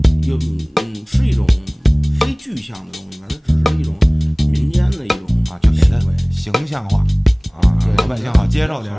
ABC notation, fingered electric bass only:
X:1
M:4/4
L:1/16
Q:1/4=83
K:Eb
V:1 name="Fingered electric bass" clef=bass
E,,4 z2 C,,2 z2 D,,3 z3 | z3 E,,3 E,,2 D,,2 C,, z2 B,,, z E,, | F,,,4 z2 G,,,2 z2 =A,,,3 z B,,,2 |]